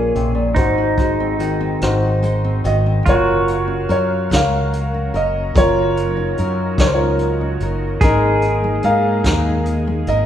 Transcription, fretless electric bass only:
0.00 0.11 A#1 medium
0.15 0.56 A#1 medium
0.56 1.77 G#1 medium
1.82 2.61 G#1 medium
2.65 3.03 G#1 medium
3.06 3.86 F#1 medium
3.89 4.28 F#2 medium
4.31 5.11 C#2 medium
5.14 5.52 F#1 medium
5.55 6.34 F#1 loud
6.39 6.75 F#2 medium
6.78 7.56 C#2 medium
7.61 7.98 F#1 medium
8.01 8.80 G#1 loud
8.84 9.21 G#2 medium
9.24 10.04 D#2 medium
10.07 10.26 G#1 medium

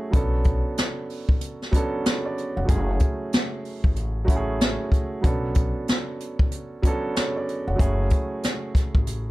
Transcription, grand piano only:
0.00 0.10 F#3 medium
0.00 0.15 A3 medium
0.00 0.13 C#4 medium
0.00 0.15 E4 medium
0.00 0.15 F#4 medium
0.00 0.15 G#4 loud
0.10 1.09 F#3 medium
0.10 1.09 B3 medium
0.10 1.10 C#4 medium
0.10 1.11 D4 medium
0.15 1.11 A4 medium
1.72 2.47 F#3 medium
1.72 2.48 B3 medium
1.72 2.48 C#4 medium
1.72 2.49 D4 medium
1.77 2.07 A4 loud
2.04 2.24 G#4 medium
2.04 2.23 C#5 medium
2.26 2.56 A4 medium
2.26 2.55 D5 medium
2.57 2.87 C#5 medium
2.57 2.87 F#5 medium
2.65 3.64 F#3 medium
2.65 3.64 A3 medium
2.65 3.65 C#4 medium
2.65 3.66 E4 medium
2.70 3.66 G#4 medium
4.24 5.01 F#3 medium
4.24 5.02 A3 medium
4.24 5.02 C#4 medium
4.24 5.03 E4 medium
4.29 4.37 F#4 medium
4.36 5.07 G#4 loud
5.21 6.20 F#3 medium
5.21 6.20 B3 medium
5.21 6.21 C#4 medium
5.21 6.21 D4 medium
5.26 6.22 A4 medium
6.82 7.58 F#3 medium
6.82 7.58 B3 medium
6.82 7.59 C#4 medium
6.82 7.59 D4 medium
6.87 7.17 A4 loud
7.15 7.34 G#4 medium
7.15 7.34 C#5 medium
7.36 7.66 A4 medium
7.36 7.66 D5 medium
7.68 7.98 C#5 medium
7.68 7.98 F#5 medium
7.76 8.74 F#3 medium
7.76 8.75 A3 medium
7.76 8.76 C#4 medium
7.76 8.76 E4 medium
7.80 8.77 G#4 medium

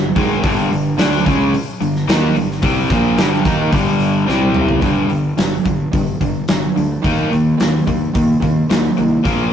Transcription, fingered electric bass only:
0.00 0.14 G1 medium
0.16 0.42 G#1 medium
0.44 0.69 G1 medium
0.71 0.97 G1 medium
0.98 1.24 D2 medium
1.27 1.52 C#2 medium
1.54 muted fingered electric bass stroke soft
1.81 2.07 G1 medium
2.08 2.34 D#2 loud
2.36 2.61 G1 medium
2.63 2.89 C2 medium
2.90 3.16 A#1 medium
3.18 3.44 G1 medium
3.46 3.72 D#2 medium
3.73 4.25 G1 medium
4.28 4.80 C2 medium
4.82 5.02 G1 medium
5.09 5.29 G1 medium
5.38 5.57 G1 medium
5.66 5.85 G1 medium
5.93 6.13 G1 medium
6.21 6.41 G1 medium
6.49 6.68 G1 medium
6.77 6.96 D2 medium
7.04 7.24 D#2 medium
7.33 7.52 D#2 medium
7.61 7.80 D#2 medium
7.88 8.07 D#2 medium
8.15 8.34 D#2 medium
8.42 8.62 D#2 medium
8.70 8.90 D#2 medium
8.99 9.18 C2 medium
9.25 9.45 A#1 medium

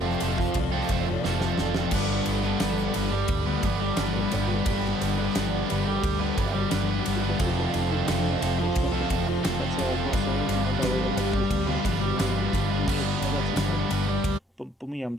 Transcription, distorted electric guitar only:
0.00 0.20 F2 loud
0.00 0.22 C3 loud
0.00 0.23 F3 loud
0.21 0.73 F2 medium
0.21 0.37 C3 medium
0.21 0.36 F3 medium
0.37 muted distorted electric guitar stroke soft
0.71 0.91 C3 medium
0.71 0.91 F3 medium
0.92 muted distorted electric guitar stroke soft
1.07 1.24 C3 medium
1.07 1.25 F3 medium
1.24 1.57 F2 medium
1.24 1.58 C3 loud
1.24 1.59 F3 loud
1.58 1.91 F2 medium
1.58 1.77 C3 medium
1.58 1.75 F3 medium
1.76 1.92 C3 medium
1.76 1.91 F3 medium
1.92 2.58 G2 medium
1.92 2.45 D3 loud
1.92 2.43 G3 loud
2.44 2.58 D3 medium
2.44 2.60 G3 medium
2.59 2.93 G2 loud
2.59 2.93 D3 loud
2.59 2.94 G3 loud
2.93 3.46 G2 medium
2.93 3.11 D3 medium
2.93 3.10 G3 medium
3.12 muted distorted electric guitar stroke medium
3.46 3.62 D3 medium
3.46 3.63 G3 medium
3.63 muted distorted electric guitar stroke soft
3.80 3.97 D3 medium
3.80 3.98 G3 medium
3.98 4.30 G2 medium
3.98 4.31 D3 medium
3.98 4.32 G3 loud
4.31 4.64 G2 medium
4.31 4.50 D3 medium
4.31 4.47 G3 medium
4.49 4.66 D3 medium
4.49 4.67 G3 medium
4.65 5.34 G2 medium
4.65 5.19 D3 loud
4.65 5.17 G3 medium
5.18 5.35 D3 medium
5.18 5.36 G3 medium
5.35 5.67 G2 medium
5.35 5.68 D3 loud
5.35 5.69 G3 loud
5.68 6.20 G2 medium
5.68 5.85 D3 medium
5.68 5.85 G3 medium
5.86 muted distorted electric guitar stroke medium
6.19 6.36 D3 medium
6.19 6.36 G3 medium
6.37 muted distorted electric guitar stroke soft
6.55 6.70 D3 medium
6.55 6.71 G3 medium
6.70 7.04 G2 loud
6.70 7.06 D3 loud
6.70 7.07 G3 loud
7.05 7.37 G2 medium
7.05 7.24 D3 medium
7.05 7.22 G3 medium
7.23 7.39 D3 medium
7.23 7.38 G3 medium
7.38 8.08 F2 loud
7.38 7.93 C3 loud
7.38 7.91 F3 loud
7.92 8.09 C3 medium
7.92 8.11 F3 medium
8.09 8.40 F2 loud
8.09 8.42 C3 loud
8.09 8.43 F3 loud
8.41 8.93 F2 medium
8.41 8.59 C3 medium
8.41 8.58 F3 medium
8.59 muted distorted electric guitar stroke medium
8.93 9.10 C3 medium
8.93 9.11 F3 medium
9.12 muted distorted electric guitar stroke medium
9.29 9.45 C3 medium
9.29 9.46 F3 medium
9.45 9.79 F2 loud
9.45 9.80 C3 loud
9.45 9.81 F3 loud
9.80 10.12 F2 medium
9.80 9.98 C3 medium
9.80 9.96 F3 medium
9.97 10.13 C3 medium
9.97 10.12 F3 medium
10.13 10.80 G2 loud
10.13 10.66 D3 loud
10.13 10.64 G3 loud
10.65 10.82 D3 medium
10.65 10.82 G3 medium
10.81 11.15 G2 loud
10.81 11.16 D3 loud
10.81 11.18 G3 loud
11.16 11.68 G2 medium
11.16 11.33 D3 medium
11.16 11.32 G3 medium
11.34 muted distorted electric guitar stroke medium
11.66 11.83 D3 medium
11.66 11.84 G3 medium
11.84 muted distorted electric guitar stroke soft
12.00 12.18 D3 medium
12.00 12.18 G3 medium
12.17 12.51 G2 medium
12.17 12.52 D3 medium
12.17 12.53 G3 loud
12.53 12.84 G2 medium
12.53 12.70 D3 medium
12.53 12.68 G3 medium
12.69 12.85 D3 medium
12.69 12.85 G3 medium
12.85 13.53 G2 medium
12.85 13.36 D3 loud
12.85 13.36 G3 loud
13.36 13.53 D3 medium
13.36 13.55 G3 medium
13.53 13.88 G2 loud
13.53 13.89 D3 loud
13.53 13.91 G3 loud
13.89 14.39 G2 medium
13.89 14.07 D3 medium
13.89 14.06 G3 medium
14.07 muted distorted electric guitar stroke medium

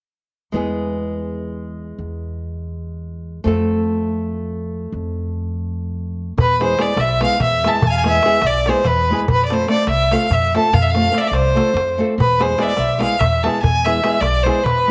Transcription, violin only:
6.41 6.60 B4 medium
6.63 6.83 C5 medium
6.81 7.02 D5 medium
7.00 7.23 E5 medium
7.23 7.40 F5 medium
7.43 7.69 E5 medium
7.67 7.88 A5 medium
7.86 7.99 F5 medium
7.86 7.91 G#5 loud
7.98 8.10 G#5 medium
8.08 8.47 E5 loud
8.46 8.70 D5 medium
8.69 8.88 C5 medium
8.86 9.20 B4 medium
9.31 9.45 B4 loud
9.45 9.54 D5 medium
9.53 9.70 C5 medium
9.70 9.87 D5 medium
9.89 10.13 E5 medium
10.12 10.34 F5 medium
10.32 10.56 E5 medium
10.57 10.75 A5 medium
10.73 10.83 F5 medium
10.82 10.91 E5 medium
10.90 11.19 F5 loud
11.17 11.22 D5 medium
11.17 11.26 E5 medium
11.25 11.28 D5 medium
11.25 11.36 D5 medium
11.35 12.01 C5 medium
12.20 12.43 B4 medium
12.42 12.61 C5 medium
12.60 12.64 D5 medium
12.60 12.69 E5 medium
12.68 12.78 D5 medium
12.76 13.00 E5 medium
13.01 13.21 F5 medium
13.19 13.45 E5 medium
13.43 13.62 A5 medium
13.62 13.86 G#5 loud
13.85 14.22 E5 medium
14.21 14.45 D5 medium
14.43 14.65 C5 medium
14.64 14.90 B4 medium

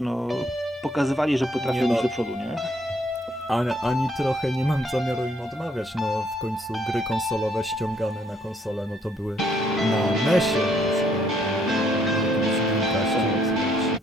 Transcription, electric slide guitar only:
0.30 1.47 D5 medium
1.44 1.82 G5 medium
1.81 2.53 F5 medium
2.58 3.74 E5 medium
3.71 4.09 A5 medium
4.09 4.87 G5 loud
4.85 5.95 F5 medium
5.99 6.74 A5 medium
6.75 7.10 G5 medium
7.12 8.98 A5 medium
9.40 9.79 G5 medium
9.78 10.16 E5 medium
10.17 10.51 E5 medium
10.55 11.71 D5 medium
11.69 12.03 C5 medium
12.07 12.78 C5 medium
12.83 13.63 G5 loud

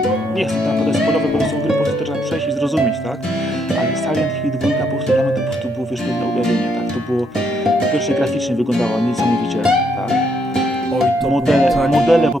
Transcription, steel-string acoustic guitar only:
0.03 0.91 A2 medium
0.48 0.76 E3 medium
0.48 0.77 A3 medium
0.48 0.77 C#4 loud
0.48 0.75 E4 medium
0.77 0.94 C#4 medium
0.77 0.93 E4 medium
0.93 1.38 E3 medium
0.93 1.39 A3 medium
0.93 1.39 C#4 loud
0.93 1.39 E4 loud
1.40 1.84 D3 medium
1.85 2.30 D3 medium
2.31 2.75 B2 medium
2.77 3.65 C3 medium
3.22 3.50 E3 medium
3.22 3.51 G3 medium
3.22 3.51 C4 medium
3.22 3.50 E4 loud
3.51 3.69 C4 medium
3.51 3.68 E4 medium
3.69 4.13 E3 medium
3.69 4.13 G3 medium
3.69 4.14 C4 medium
3.69 4.14 E4 medium
4.15 5.03 C3 medium
4.61 5.05 D3 medium
5.06 5.50 C3 medium
5.52 6.40 A#2 medium
5.98 6.42 F3 medium
5.98 6.42 A#3 medium
5.98 6.42 D4 medium
5.98 6.43 F4 medium
6.43 6.87 F3 medium
6.43 6.88 A#3 loud
6.43 6.88 D4 loud
6.43 6.88 F4 loud
6.89 7.77 D#3 loud
7.35 7.79 G3 medium
7.35 7.79 A#3 medium
7.35 7.80 D#4 medium
7.35 7.80 G4 loud
7.80 8.24 G3 medium
7.80 8.25 A#3 medium
7.80 8.25 D#4 loud
7.80 8.26 G4 loud
8.27 9.14 C#3 medium
8.71 9.16 F3 medium
8.71 9.16 G#3 medium
8.71 9.16 C#4 loud
8.71 9.17 F4 loud
9.17 9.61 F3 medium
9.17 9.62 G#3 medium
9.17 9.62 C#4 loud
9.17 9.63 F4 medium
9.64 10.52 C3 medium
10.08 10.53 D#3 medium
10.08 10.53 G3 medium
10.08 10.53 C4 medium
10.08 10.54 G4 medium
10.54 10.82 D#3 medium
10.54 10.82 G3 medium
10.54 10.83 C4 loud
10.54 10.81 G4 loud
10.83 11.01 C4 soft
10.83 10.99 G4 medium
11.01 11.89 A#2 medium
11.45 11.90 F3 medium
11.45 11.90 A#3 medium
11.45 11.90 D4 medium
11.45 11.91 F4 medium
11.92 12.32 F3 medium
11.92 12.32 A#3 medium
11.92 12.32 D4 medium
11.92 12.32 F4 loud

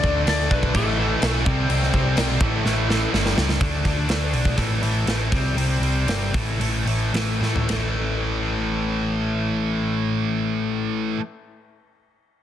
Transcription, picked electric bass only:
0.04 0.23 D2 loud
0.27 0.47 D2 loud
0.50 0.75 B1 loud
0.75 1.14 A1 loud
1.23 1.43 B1 loud
1.46 1.66 C2 medium
1.69 1.89 C2 medium
1.94 2.14 C2 medium
2.17 2.37 B1 medium
2.41 2.61 A1 loud
2.65 3.05 A1 loud
3.14 3.33 G1 loud
3.37 3.57 C#2 medium
3.61 3.84 D2 medium
3.85 4.08 D2 medium
4.10 4.32 D2 medium
4.33 4.57 B1 medium
4.58 4.81 A1 medium
4.82 5.06 A1 medium
5.06 5.31 A1 medium
5.32 5.54 C2 medium
5.55 5.79 C2 medium
5.80 6.06 C2 medium
6.06 6.32 G1 medium
6.34 6.59 A1 medium
6.59 6.85 A1 medium
6.85 7.12 A1 medium
7.13 7.40 A1 medium
7.41 7.68 A2 medium
7.71 11.12 A1 medium

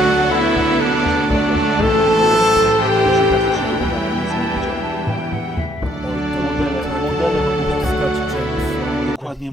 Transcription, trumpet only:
0.00 0.31 F#4 loud
0.31 0.82 E4 loud
0.81 1.31 D4 loud
1.31 1.82 D4 loud
1.81 2.80 A4 loud
2.81 3.57 G4 medium
3.56 3.80 D4 medium
3.81 5.54 E4 medium
5.83 6.85 D4 medium
6.84 7.85 A4 medium
7.83 8.35 F#4 medium
8.34 8.84 E4 medium
8.83 9.16 D4 medium

